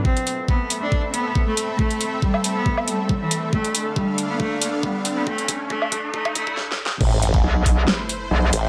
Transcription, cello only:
X:1
M:4/4
L:1/16
Q:"Swing 16ths" 1/4=138
K:Am
V:1 name="Cello"
C2 z2 B,2 z D2 z B,2 z A,2 z | A,2 z2 G,2 z B,2 z G,2 z E,2 z | A,2 z2 G,2 z B, A,2 z2 G,2 z B, | A,2 z2 A,2 z2 A,2 A,2 z4 |
z16 |]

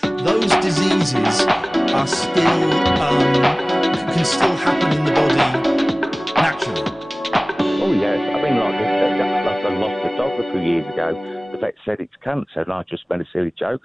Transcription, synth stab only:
X:1
M:4/4
L:1/16
Q:"Swing 16ths" 1/4=123
K:Edor
V:1 name="Synth stab"
[G,DF]4 [G,DF] z [G,DF] [G,DF] z [G,DF]2 [G,DF] z2 [G,B,CE]2- | [G,B,CE]4 [G,B,CF] z [G,B,CF] [G,B,CF] z [G,B,CF]2 [G,B,CF] z2 [F,CE]2- | [F,CE]4 [F,CE] z [F,CE] [F,CE] z [F,CE]2 [F,CE] z2 [A,CDE]2- | [A,CDE]2 z12 [G,DF]2- |
[G,DF]16- | [G,DF]16 |]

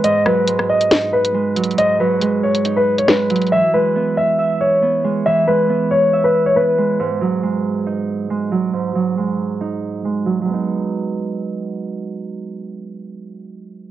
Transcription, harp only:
X:1
M:4/4
L:1/8
Q:1/4=138
K:G#m
V:1 name="Harp" clef=bass
G,, F, G,2 D2 G, F, | G,, F, G,2 D2 G, F, | E, G, B,2 e2 B, G, | E, G, B,2 e2 B, G, |
G,, F, G,2 D2 G, F, | G,, F, G,2 D2 G, F, | [F,G,B,D]8- | [F,G,B,D]8 |]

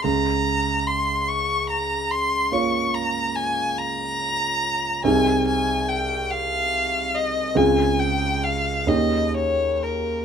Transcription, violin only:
X:1
M:12/8
L:1/8
Q:3/8=47
K:Bbdor
V:1 name="Violin"
b2 c' d' b c' d' b a b3 | a a g f2 e a g f e d B |]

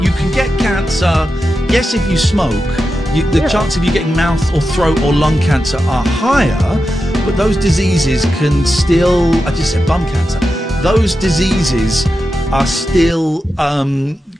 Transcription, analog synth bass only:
X:1
M:4/4
L:1/16
Q:1/4=110
K:Ephr
V:1 name="Analog synth bass" clef=bass
E,,, E,,, E,,, E,,, E,,, E,,, E,,, E,, E,,, E,,, E,, E,,, B,,, z E,,, E,,, | E,, D,,, E,,, E,,, E,,, E,,, E,,, E,,, E,,, E,,, E,,, E,,, E,,, z E,,, E,,, | F,,, F,,, F,,, F,,, F,,, F,,, F,,, F,, F,,, F,,, F,, F,,, C,, z F,,, F,,, | F,, C,, F,,, F,,, F,,, F,,, F,,, F,,, F,,, F,, F,,, F,,, F,, z C,, C,, |
E,,, E,,, E,,, E,,, E,,, E,,, E,,, E,, E,,, E,,, E,, E,,, B,,, z E,,, E,,, | E,, D,,, E,,, E,,, E,,, E,,, E,,, E,,, E,,, E,,, E,,, E,,, E,,, z E,,, E,,, |]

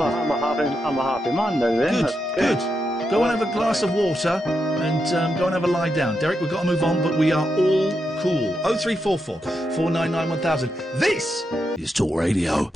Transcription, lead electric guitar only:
X:1
M:4/4
L:1/16
Q:1/4=102
K:Fm
V:1 name="Lead electric guitar"
f4 g4 f4 e4 | g4 f4 e2 e4 e2 | f4 =d2 c6 c4 | e12 z4 |
z4 A c2 e2 c2 B4- B |]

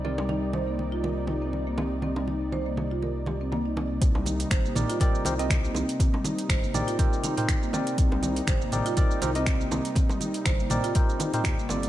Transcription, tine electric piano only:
X:1
M:4/4
L:1/16
Q:"Swing 16ths" 1/4=121
K:Cm
V:1 name="Tine electric piano"
[CEGBd]16- | [CEGBd]16 | z6 [CEGBd]2 [CEGBd]2 [CEGBc] [CEGBe]4- [CEGBe]- | [CEGBe]6 [CEGBd]2 [CEGBc]3 [CEGBc]3 [CEGBd]2- |
[CEGBd]6 [CEGBd]2 [CEGBd]2 [CEGBc] [CEGBe]4- [CEGBe]- | [CEGBe]6 [CEGBd]2 [CEGBc]3 [CEGBc]3 [B,DG=Ad]2 |]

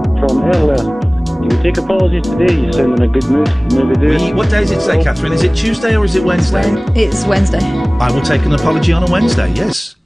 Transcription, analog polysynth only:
X:1
M:4/4
L:1/16
Q:"Swing 16ths" 1/4=123
K:A
V:1 name="Analog polysynth"
[A,CEFB]2 [A,CEFB]4 [A,CEFB]2 z3 [A,CEFB]2 z2 [A,CEFc] | z2 [A,B,D=FB]4 [A,B,DFB] z6 z [G,B,DEB] [G,B,DEB]- | [G,B,DEB]2 [G,B,DEB]4 [G,B,DEB]2 z3 [G,B,DEB]2 z2 [G,B,DEc] | z2 [A,CEFB]4 [A,CEFB] z6 z [A,CEFB] [A,CEFB]- |
[A,CEFB]2 [A,CEFB]4 [A,CEFB]2 z3 [A,CEFB]2 z2 [A,CEFc] |]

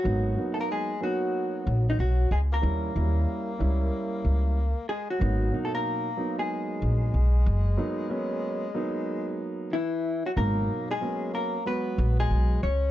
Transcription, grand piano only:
X:1
M:4/4
L:1/16
Q:"Swing 16ths" 1/4=93
K:G#m
V:1 name="Grand piano"
[F,A,B,D]2 [F,A,B,D]3 z [F,A,B,D]6 z4 | [=G,A,CE]2 [F,G,A,CE]3 z [G,A,CE]6 z4 | [F,A,B,D]2 [B,,F,A,D]3 z [F,A,B,D]6 z4 | [F,A,B,D]2 [F,A,B,C]3 z [F,A,B,D]6 z4 |
[B,,F,A,D]3 z [F,A,B,C]3 z [F,G,B,F]6 z2 |]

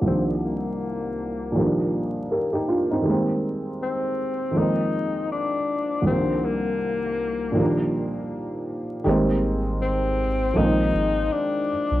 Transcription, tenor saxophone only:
X:1
M:4/4
L:1/8
Q:"Swing 16ths" 1/4=80
K:Ablyd
V:1 name="Tenor saxophone"
C B,4 z3 | z2 C2 E2 D2 | C B,4 z3 | z2 C2 E2 D2 |]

